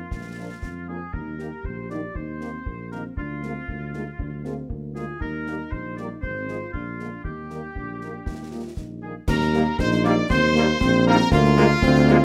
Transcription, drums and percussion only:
0.11 concert bass drum, snare
0.62 concert bass drum, snare
1.13 concert bass drum
1.39 snare
1.64 concert bass drum
1.90 snare
2.15 concert bass drum
2.41 snare
2.66 concert bass drum
2.92 snare
3.17 concert bass drum
3.43 snare
3.68 concert bass drum
3.94 snare
4.19 concert bass drum
4.45 snare
4.70 concert bass drum
4.95 snare
5.21 concert bass drum
5.47 snare
5.72 concert bass drum
5.97 snare
6.23 concert bass drum
6.48 snare
6.74 concert bass drum
6.99 snare
7.24 concert bass drum
7.50 snare
7.76 concert bass drum
8.01 snare
8.26 concert bass drum, snare
8.77 concert bass drum, snare
9.28 concert bass drum, snare, crash
9.41 snare
9.53 snare
9.79 concert bass drum, snare
9.92 snare
10.04 snare
10.30 concert bass drum, snare
10.55 snare
10.81 concert bass drum, snare
11.19 snare
11.32 concert bass drum, snare, crash
11.44 snare
11.57 snare
11.82 concert bass drum, snare
11.95 snare
12.08 snare

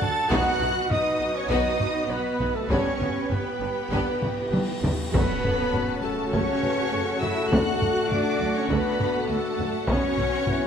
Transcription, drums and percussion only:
0.02 taiko low-mid
0.31 taiko
0.62 taiko low-mid
0.91 taiko low-mid
1.50 taiko
1.80 taiko low-mid
2.40 taiko low-mid
2.70 taiko
3.01 taiko low-mid
3.32 taiko low-mid
3.92 taiko
4.23 taiko low-mid
4.53 taiko high
4.84 taiko low
5.14 taiko
5.44 taiko low-mid
5.74 taiko low-mid
6.34 taiko
6.63 taiko low-mid
7.22 taiko low-mid
7.52 taiko
7.82 taiko low-mid
8.12 taiko low-mid
8.70 taiko
9.00 taiko low-mid
9.59 taiko low-mid
9.88 taiko
10.18 taiko low-mid
10.47 taiko low-mid

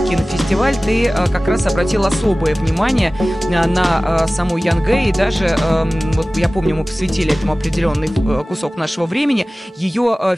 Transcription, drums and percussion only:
0.17 kick, closed hi-hat, muted conga, high conga, low conga
0.30 shaker
0.40 snare, closed hi-hat, crash
0.51 high conga
0.73 closed hi-hat, muted conga, shaker
0.82 closed hi-hat, crash, muted conga, high conga
1.04 closed hi-hat
1.16 closed hi-hat, high conga
1.26 kick, closed hi-hat, low conga
1.47 high conga
1.59 kick
1.69 closed hi-hat, shaker
1.90 closed hi-hat, muted conga, high conga, low conga
2.03 shaker
2.12 snare, closed hi-hat
2.24 muted conga, high conga, low conga
2.46 closed hi-hat, muted conga
2.55 closed hi-hat, high conga
2.67 kick, shaker
2.77 closed hi-hat, muted conga
2.89 closed hi-hat, high conga, shaker
2.98 kick, closed hi-hat, low conga
3.20 high conga
3.42 closed hi-hat, shaker
3.63 closed hi-hat, muted conga, high conga, low conga
3.75 shaker
3.85 snare, closed hi-hat
3.97 high conga
4.18 closed hi-hat, muted conga, shaker
4.27 closed hi-hat, muted conga, high conga
4.49 closed hi-hat
4.62 closed hi-hat, high conga
4.71 kick, closed hi-hat, low conga
4.92 high conga
5.05 kick
5.14 closed hi-hat, shaker
5.35 closed hi-hat, muted conga, high conga, low conga
5.48 shaker
5.57 snare, closed hi-hat
5.69 muted conga, high conga, low conga
5.91 closed hi-hat, muted conga
6.01 closed hi-hat, high conga
6.13 kick, shaker
6.22 closed hi-hat, muted conga
6.34 closed hi-hat, high conga, shaker
6.44 kick, closed hi-hat, low conga
6.66 high conga
6.87 closed hi-hat, shaker
7.08 closed hi-hat, muted conga, high conga, low conga
7.21 shaker
7.30 snare, closed hi-hat
7.42 high conga
7.64 closed hi-hat, muted conga, shaker
7.73 closed hi-hat, muted conga, high conga
7.95 kick, closed hi-hat
8.07 closed hi-hat, high conga
8.16 kick

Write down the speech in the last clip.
кинофестиваль, ты как раз обратил особое внимание на саму Янгэ, и даже, э, вот я помню, мы посвятили этому определенный кусок нашего времени, ее